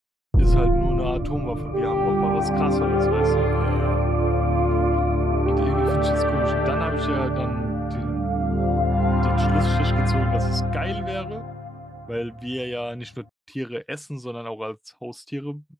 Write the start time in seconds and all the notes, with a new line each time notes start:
0.32 D2 A2 D3 F4, impact
0.37 D4 D5
1.45 F4
1.73 G3 G4
1.91 C4
2.65 G4
3.11 A4
4.04 F4
4.18 A3
5.12 D4 G4
5.45 G4
5.88 D5
7.71 D2 A2 D3 F5
7.89 G3
8.03 C4
8.14 F4